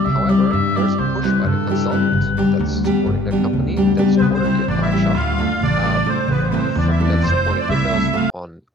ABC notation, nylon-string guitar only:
X:1
M:9/8
L:1/8
Q:3/8=87
K:G
V:1 name="Nylon-string guitar"
z [G,CEG] z [G,CEG] z [G,CEG] z [G,CEG] [G,CEG] | z [G,B,DG] z [G,B,DG] z [G,B,DG] z [G,B,DG] [G,B,DG] | [K:C] z [G,CEG] z [G,CEG] z [A,DFA] z [A,DFA] [A,DFA] | z [A,CEA] z [A,CEA] z [A,CFA] z [A,CFA] [A,CFA] |]